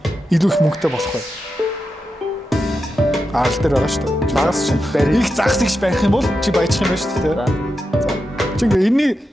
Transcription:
0.05 kick, snare, noise sweep
0.51 D5
0.97 B4
1.59 A4
2.21 G4
2.52 D2 D3 G3 A3 D4 G4, kick, closed hi-hat, crash, impact
2.83 cabasa, high woodblock
2.98 A1 G3 A3 D4 G4 D5, kick
3.14 snare, closed hi-hat, high woodblock
3.45 A1 B4, snare, clap, cabasa
3.60 kick
3.76 D2 G3 A3 D4 G4, kick, closed hi-hat, high woodblock
4.07 A4, cabasa
4.22 C2 G3 A3 D4 G4, kick, high woodblock
4.37 snare, clap, closed hi-hat
4.53 G3 A3 D4 G4
4.69 D2, cabasa, high woodblock
4.99 C2 E3 G3 C4 E4 G4, kick, closed hi-hat
5.31 cabasa, high woodblock
5.46 C2 G3 C4 E4 G4 C5, kick
5.61 closed hi-hat, high woodblock
5.92 B1 B4, cabasa
6.08 kick
6.23 C2 G3 C4 E4 G4, kick, closed hi-hat, high woodblock
6.54 A4, snare, cabasa
6.69 A1 G3 C4 E4 G4, kick, high woodblock
6.85 snare, clap, closed hi-hat
7.00 G3 C4 E4 G4
7.16 B1 G4, cabasa, high woodblock
7.47 G1 D3 G3 B3 D4 F#4, kick, closed hi-hat
7.78 cabasa, high woodblock
7.93 F#1 G3 B3 D4 F#4 D5, kick
8.09 snare, closed hi-hat, high woodblock
8.40 F#1 B4, snare, clap, cabasa
8.55 kick
8.70 G1 G3 B3 D4 F#4, kick, closed hi-hat, high woodblock

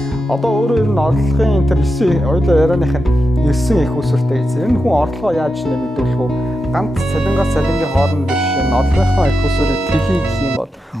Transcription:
Already playing: C#3 F4 G#4
0.11 C#3
0.46 F4
0.77 G#1
1.10 C#2 C#3
1.43 F4
1.76 G#4
2.07 C#2 C#3
2.41 F4
2.73 C#2
3.05 B1 B2
3.37 D#4
3.71 A4
4.02 B2
4.36 D#4
4.69 F#2
5.00 B1 B2
5.34 D#4
5.65 A4
5.98 B1 B2
6.29 D#4
6.64 B1
6.95 F#1 F#2 C#5
7.29 E4
7.62 A#4 E5
7.94 F#2 E5
8.28 E4 F#5
8.60 C#2
8.91 F#1 F#2 F#5
9.25 E4 E5
9.58 A#4
9.89 F#1 G#2 C#5
10.22 A#2 E5
10.54 B2

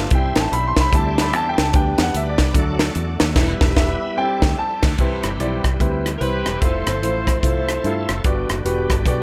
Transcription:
Already playing: F3 G3 A3 B3 F4 G4 A4 A5
0.11 C2 G3 C4 E4 C5 E5, kick, closed hi-hat
0.15 G5
0.36 A1, snare, closed hi-hat
0.41 A5
0.52 B1 B5, closed hi-hat
0.68 C6
0.76 C2 B5, kick, snare, closed hi-hat
0.91 D2 G3 C4 D4 E4 A4 D5, kick, closed hi-hat
0.95 A5
1.18 B5, snare, closed hi-hat
1.33 E2 A5, closed hi-hat
1.49 G5
1.58 C#2, snare, closed hi-hat
1.63 A5
1.73 D2 G3 B3 D4 G4 B4 G5, kick, closed hi-hat
1.98 E2, snare, closed hi-hat
2.02 F#5
2.14 D2 E5, closed hi-hat
2.30 D5
2.38 C2, kick, snare, closed hi-hat
2.54 D2 F#3 A3 D4 F#4 A4, kick, closed hi-hat
2.79 snare, closed hi-hat
2.95 E2, closed hi-hat
3.20 D#2, snare, closed hi-hat
3.35 E1 G3 B3 E4 G4 B4 E5, kick, snare, crash
3.61 E1, kick, snare
3.77 E1 E5, kick, snare
4.17 G3 C4 D4 E4 A4 D5 G5
4.42 D2, kick, snare
4.59 A5
4.83 D2, kick, snare, crash
4.97 C2 C3 E3 G3 B3 C4 E4 G4 B4, kick, closed hi-hat
5.23 G1, cross-stick, closed hi-hat
5.39 B1 G3 C4 E4 D5, closed hi-hat
5.64 C2, kick, cross-stick, closed hi-hat
5.80 D2 G3 C4 E4 B4, kick, closed hi-hat
6.06 cross-stick, closed hi-hat
6.17 C2 G3 C4 E4 A#4 B4, closed hi-hat
6.22 E4 G4 B4 C5
6.45 E1 B4, cross-stick, closed hi-hat
6.60 F1 F3 A3 C4 E4 F4 A4 C5, kick, closed hi-hat
6.87 G1, cross-stick, closed hi-hat
7.02 A1 A3 E4 F4 C5, closed hi-hat
7.27 kick, cross-stick, closed hi-hat
7.41 C2 A3 E4 F4 A4 C5, kick, closed hi-hat
7.69 cross-stick, closed hi-hat
7.84 G2 A3 E4 F4 A4, closed hi-hat
8.09 F#1, cross-stick, closed hi-hat
8.23 G1 G2 D3 G3 B3 D4 F#4 G4 D5, kick, closed hi-hat
8.49 F#1, cross-stick, closed hi-hat
8.65 E1 B3 F#4 G4 B4, closed hi-hat
8.90 G1, kick, cross-stick, closed hi-hat
9.06 B1 B3 F#4 G4 D5, kick, closed hi-hat

